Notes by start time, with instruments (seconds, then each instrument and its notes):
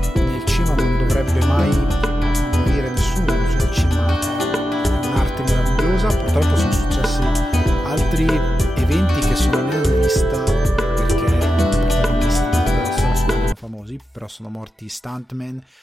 Already playing: guzheng B3 D4 E4 F#4 B4 D5
0.03 guzheng E5, cabasa
0.15 analog synth bass E1, synth stab E4 G4 C5 E5, guzheng E4, synth texture G5, kick, cabasa
0.34 djembe tone
0.47 analog synth bass E1, guzheng E4, open hi-hat, djembe bass, cabasa
0.66 cabasa
0.77 synth stab E4 G4 C5 E5, guzheng E4, cross-stick, cabasa
1.08 synth stab E4 G4 C5 E5, guzheng D5, kick, open hi-hat, djembe bass, cabasa
1.27 analog synth bass E2, djembe slap, cabasa
1.41 guzheng D4, djembe slap, cabasa
1.57 synth stab G3 E4 C5 E5, guzheng F#4
1.72 analog synth bass E1, kick, open hi-hat, djembe tone, cabasa
1.90 guzheng D4, kick, cabasa
2.04 cross-stick, cabasa
2.21 guzheng E4, djembe tone
2.35 open hi-hat, cabasa
2.53 analog synth bass E2, guzheng B3, djembe tone, cabasa
2.65 analog synth bass E1, synth stab E4 G4 C5 E5, guzheng E4, kick, cabasa
2.84 djembe tone
2.97 analog synth bass E1, guzheng E4, kick, open hi-hat, djembe bass, cabasa
3.16 cabasa
3.28 synth stab E4 G4 C5 E5, guzheng E4, cross-stick, cabasa
3.59 synth stab E4 G4 C5 E5, guzheng D5, kick, open hi-hat, djembe bass, cabasa
3.77 analog synth bass E2, kick, djembe slap, cabasa
3.91 guzheng D4, cabasa
4.08 guzheng F#4, djembe tone
4.22 open hi-hat, djembe tone, cabasa
4.40 guzheng D4, synth stab E4 G4 C5 E5, cabasa
4.54 cross-stick, cabasa
4.72 guzheng E4
4.84 analog synth bass B1, open hi-hat, djembe slap, djembe tone, djembe bass, cabasa
5.03 guzheng B3, cabasa
5.15 analog synth bass E1, synth stab E4 G4 E5 C6, guzheng E4, kick, cabasa
5.34 djembe tone
5.48 analog synth bass E1, guzheng E4, open hi-hat, djembe bass, cabasa
5.66 cabasa
5.78 synth stab E4 G4 C5 E5, guzheng E4, cross-stick, cabasa
6.09 synth stab E4 G4 C5 E5, guzheng D5, kick, open hi-hat, djembe bass, cabasa
6.28 analog synth bass E2, djembe slap, cabasa
6.42 guzheng D4, djembe slap, cabasa
6.57 synth stab G3 E4 C5 E5, guzheng F#4
6.72 analog synth bass E1, kick, open hi-hat, djembe tone, cabasa
6.90 guzheng D4, kick, cabasa
7.04 cross-stick, cabasa
7.22 guzheng E4, djembe tone
7.35 open hi-hat, cabasa
7.53 analog synth bass E2, guzheng B3, djembe tone, cabasa
7.65 analog synth bass E1, synth stab E4 G4 C5 E5, guzheng E4, kick, cabasa
7.83 djembe tone
7.97 analog synth bass E1, guzheng E4, kick, open hi-hat, djembe bass, cabasa
8.16 cabasa
8.27 synth stab E4 G4 C5 E5, guzheng E4, cross-stick, cabasa
8.59 synth stab E4 G4 C5 E5, guzheng D5, kick, open hi-hat, djembe bass, cabasa
8.78 analog synth bass E2, kick, djembe slap, cabasa
8.91 guzheng D4, cabasa
9.09 guzheng F#4, djembe slap, djembe tone
9.22 analog synth bass D1, guzheng F#4, open hi-hat, djembe tone, cabasa
9.40 analog synth bass B1, guzheng G4, cabasa
9.52 synth stab E4 G4 C5 E5, cross-stick, cabasa
9.72 guzheng A4
9.84 analog synth bass B1, bansuri C5, open hi-hat, djembe slap, djembe tone, djembe bass, cabasa
10.03 guzheng E4, cabasa
10.16 analog synth bass E1, synth stab E4 G4 E5, guzheng E4, synth texture G4, kick, cabasa
10.34 djembe tone, cabasa
10.46 analog synth bass E1, guzheng E4, bansuri D5, open hi-hat, djembe bass
10.65 kick, cabasa
10.78 synth stab E4 G4 B4 E5, guzheng E4, cross-stick, cabasa
10.97 cabasa
11.09 synth stab E4 G4 B4 E5, guzheng D5, open hi-hat, djembe bass
11.27 analog synth bass E2, kick, djembe slap, cabasa
11.41 guzheng D4, bansuri E5, djembe slap, cabasa
11.57 synth stab G3 E4 B4 E5, guzheng F#4, djembe tone, cabasa
11.72 analog synth bass E1, open hi-hat, djembe tone
11.90 guzheng D4, cabasa
12.04 cross-stick, cabasa
12.21 guzheng E4, djembe tone, cabasa
12.35 bansuri F#5, open hi-hat
12.53 analog synth bass E2, guzheng B3, djembe tone, cabasa
12.65 analog synth bass E1, synth stab E4 G4 B4 E5, guzheng E4, bansuri G5, cabasa
12.84 djembe tone, cabasa
12.97 analog synth bass E1, guzheng E4, bansuri A5, open hi-hat, djembe bass
13.16 cabasa
13.28 synth stab E4 G4 B4 E5, guzheng E4, cross-stick, cabasa
13.48 cabasa